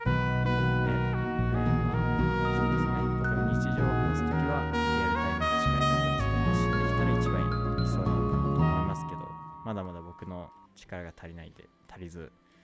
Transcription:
<<
  \new Staff \with { instrumentName = "Glockenspiel" } { \time 4/4 \key ees \minor \tempo 4 = 113 r1 | r8 dis'''4. fis'''8. r4 r16 | r1 | r8 f'''4 ees'''8 f'''8 f'''8 des'''4 |
bes''8 r2. r8 | }
  \new Staff \with { instrumentName = "Trumpet" } { \time 4/4 \key ees \minor b'8. b'8. ais'8 fis'8. aes'8. ais'8~ | ais'2~ ais'8 r8 aes'4 | bes'8. bes'8. des''8 ees''8. ees''8. des''8~ | des''2. r4 |
ees''8 r2. r8 | }
  \new Staff \with { instrumentName = "Steel-string acoustic guitar" } { \time 4/4 \key ees \minor <b, dis dis' fis'>8. <ais dis' fis'>16 <b, dis ais dis' fis'>8 <dis ais dis' fis'>8. <ais dis' fis'>8 <ais dis' fis'>16 <b, dis ais dis' fis'>16 <ais dis' fis'>16 <dis ais dis' fis'>16 <ais dis' fis'>16 | <b, dis ais dis' fis'>8. <ais dis' fis'>16 <b, dis ais dis' fis'>8 <dis ais dis' fis'>8. <ais dis' fis'>8 <ais dis' fis'>16 <b, dis ais dis' fis'>8 <ees bes des' ges'>16 <bes des' ges'>16 | <ees bes des' ges'>8. <bes des' ges'>16 <ees bes des' ges'>8 <ees bes des' ges'>8. <bes des' ges'>8 <bes des' ges'>16 <ees bes des' ges'>8 <ees bes des' ges'>16 <bes des' ges'>16 | <bes, f aes des' f'>8. <aes des' f'>16 <bes, f aes des' f'>8 <f aes des' f'>8. <aes des' f'>8 <aes des' f'>16 <bes, f aes des' f'>16 <aes des' f'>16 <f aes des' f'>16 <aes des' f'>16 |
<ees bes des' ges'>8 r2. r8 | }
  \new Staff \with { instrumentName = "Fingered electric bass" } { \clef bass \time 4/4 \key ees \minor b,,2~ b,,16 r16 ais,,4 ais,,8 | b,,2~ b,,8 b,,8 ais,,8 ees,8~ | ees,2~ ees,16 r16 des,4 aes,,8 | bes,,2~ bes,,8 bes,,8 bes,,8 des,8 |
ees,8 r2. r8 | }
>>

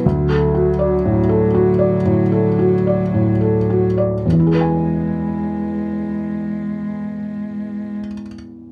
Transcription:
<<
  \new Staff \with { instrumentName = "Felt piano" } { \time 4/4 \key d \mixolydian \tempo 4 = 54 d,16 a'16 fis'16 d''16 a,16 a'16 fis'16 d''16 a,16 a'16 fis'16 d''16 a,16 a'16 fis'16 d''16 | <e, e e' gis' b' gis''>1 | }
  \new Staff \with { instrumentName = "Cello" } { \clef bass \time 4/4 \key d \mixolydian fis1 | gis1 | }
>>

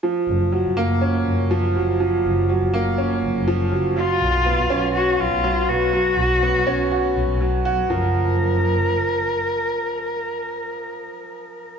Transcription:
<<
  \new Staff \with { instrumentName = "Cello" } { \time 4/4 \key fis \major \tempo 4 = 122 r1 | r1 | eis'2 fis'8 eis'4 fis'8~ | fis'2. r4 |
ais'1~ | ais'1 | }
  \new Staff \with { instrumentName = "Upright piano" } { \clef bass \time 4/4 \key fis \major eis8 r8 fis8 ais8 cis'8 r8 eis8 fis8 | eis8 r8 fis8 ais8 cis'8 r8 eis8 fis8 | fis8 r8 b8 cis'8 fis'8 r8 fis8 b8 | fis8 r8 b8 cis'8 fis'8 r8 fis8 fis'8 |
eis8 r2. r8 | r1 | }
  \new Staff \with { instrumentName = "Double bass section" } { \clef bass \time 4/4 \key fis \major r8 fis,,8 r16 fis,,16 fis,,8 r8 fis,,16 fis,,8 r16 fis,,8 | r8 fis,,8 r16 fis,,16 fis,,8 r8 fis,,16 fis,,8 r16 fis,,8 | r8 b,,8 r16 b,,16 b,,8 r8 b,,16 b,,8 r16 b,,8 | r8 b,,8 r16 b,,16 b,,8 r8 b,,16 b,,8 r16 b,,8 |
fis,,2. r4 | r1 | }
>>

